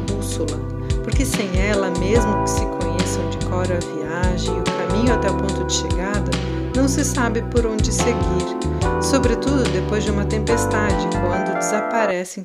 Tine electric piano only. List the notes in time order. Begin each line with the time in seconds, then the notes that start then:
Already playing: C4 E4 G4 B4
1.74 C4 E4 G4 B4
2.15 C#4 E4 G4 B4
4.48 F#4 A4
4.67 A4 C#5
4.90 G4 B4
5.06 C4 E4 F#4 B4
7.99 C4 F4 F#4 A4
8.81 D4 F#4 G4 B4
10.48 D4 F4 A4 B4
10.91 G5 B5
11.14 F5 A5
11.33 E5 G5
11.55 D5 F5
11.75 E5
11.99 B4 D5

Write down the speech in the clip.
bússola, porque sem ela, mesmo que se conheçam de cor a viagem e o caminho até o ponto de chegada, não se sabe por onde seguir sobretudo depois de uma tempestade, quando desaparecem